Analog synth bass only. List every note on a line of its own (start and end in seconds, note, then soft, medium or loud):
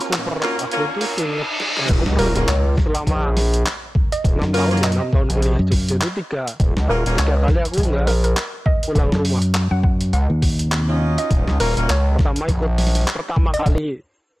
1.89 2.03 D#1 loud
2.06 2.17 C#2 medium
2.19 2.33 D#1 medium
2.35 2.46 D#1 loud
2.48 2.76 C#2 loud
3.07 3.64 A#1 medium
4.24 4.39 D#1 loud
5.30 5.56 A#1 loud
6.60 6.74 D#1 loud
6.77 6.87 C#2 loud
6.89 7.04 D#1 loud
7.06 7.17 D#1 medium
7.19 7.46 C#2 loud
7.77 8.34 A#1 medium
8.95 9.09 D#1 loud
10.13 10.27 C#2 medium
11.30 11.45 D#1 loud
11.48 11.58 C#2 loud
11.60 11.74 D#1 loud
11.77 11.87 D#1 loud
11.89 12.17 C#2 loud
12.48 13.05 A#1 loud
13.66 13.78 D#1 loud